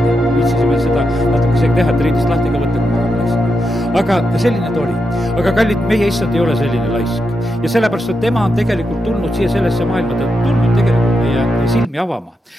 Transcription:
0.00 6.80 A#1 medium
0.00 6.80 A#2 medium
0.00 6.84 C#4 medium
0.00 6.83 F4 medium
0.00 6.84 F4 medium
0.00 6.83 A#4 medium
0.00 6.84 F5 medium
6.81 11.85 A#1 medium
6.81 11.85 A#2 medium

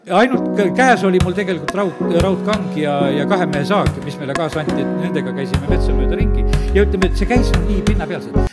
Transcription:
0.33 1.97 F#3 medium
0.33 1.98 B3 medium
0.33 1.99 D#4 medium
1.20 cajon bass medium
1.35 cajon slap soft
1.68 snare medium
2.00 2.97 F#3 medium
2.00 2.98 B3 medium
2.04 2.99 G#4 medium
2.20 cajon bass medium
2.53 cajon slap medium
3.00 4.64 F#3 medium
3.00 4.65 B3 medium
3.04 4.66 D#4 medium
3.53 cajon slap soft
3.86 cajon bass medium
4.02 cajon slap soft
4.35 snare medium
4.52 cajon slap medium
4.67 5.64 F#3 medium
4.67 5.65 B3 medium
4.67 cajon slap medium
4.71 5.66 D#4 medium
5.54 cajon bass medium
5.67 6.10 F#1 medium
5.67 7.31 G#3 medium
5.67 7.32 C#4 medium
5.67 7.33 F#4 medium
6.20 6.70 F#1 medium
6.53 cajon bass medium
6.68 6.92 C#2 medium
6.68 cajon slap soft
7.02 7.25 F#1 medium
7.02 snare medium
7.33 7.77 F#1 loud
7.33 8.31 G#3 medium
7.33 8.32 C#4 medium
7.37 8.33 A#4 medium
7.54 cajon bass medium
7.87 7.97 F#1 loud
7.87 cajon slap medium
8.34 8.47 F#1 medium
8.34 8.47 G#3 medium
8.34 8.47 C#4 medium
8.34 8.47 F#4 medium

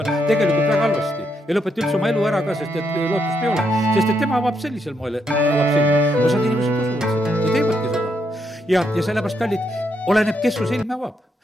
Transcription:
0.01 1.80 D3 medium
0.01 0.11 E5 medium
0.07 1.35 D3 medium
0.07 0.96 D5 medium
0.07 1.40 D5 loud
0.07 high woodblock medium
0.28 2.05 A3 soft
0.49 2.27 D4 soft
0.72 2.49 E4 soft
0.94 2.71 A4 soft
0.94 1.39 E5 medium
0.94 low woodblock soft
1.81 3.57 D3 medium
1.81 2.51 D3 medium
1.81 2.48 D5 medium
1.81 2.50 D5 medium
1.81 high woodblock medium
2.47 3.60 E3 medium
2.47 3.10 E5 medium
2.47 2.58 E5 medium
2.56 2.65 F#5 medium
2.64 3.59 E5 medium
3.11 3.56 F#5 medium
3.54 5.29 A2 medium
3.54 4.43 A5 loud
3.54 4.45 A5 medium
3.59 4.45 A3 medium
3.59 high woodblock medium
5.27 7.01 D3 medium
5.27 5.52 D5 loud
5.27 high woodblock medium
5.31 6.18 D3 loud
5.51 5.72 E5 loud
5.51 5.73 E5 loud
5.71 6.15 D5 loud
5.71 6.16 D5 medium
6.14 7.05 B2 medium
6.14 6.37 B4 loud
6.14 6.36 B4 loud
6.35 6.59 A4 medium
6.35 6.60 A4 medium
6.58 7.02 B4 loud
6.58 7.01 B4 medium
7.01 8.80 A2 medium
7.01 8.38 A2 medium
7.01 8.33 A4 medium
7.01 8.34 A4 loud
7.01 high woodblock medium
7.25 9.05 E3 medium
7.47 9.27 A3 soft
7.72 9.50 B3 medium
7.93 9.71 E4 medium
7.93 low woodblock soft
8.81 10.55 A2 medium
8.81 9.03 A4 medium
8.81 9.07 A4 medium
9.04 9.27 B4 medium
9.04 9.31 B4 medium
9.26 9.46 D5 medium
9.44 9.70 F#5 medium
9.44 9.52 A5 medium
9.51 9.71 F#5 medium
9.69 9.90 E5 medium
9.69 9.96 E5 medium
9.90 10.14 F#5 medium
9.95 10.17 F#5 medium
10.13 10.36 E5 medium
10.13 10.40 E5 medium
10.34 10.57 D5 medium
10.34 10.60 D5 medium
10.56 10.83 A2 medium
10.56 10.64 A4 medium
10.56 10.83 A4 medium
10.63 10.72 F#4 medium
10.70 10.83 A4 medium
10.79 10.83 E3 soft

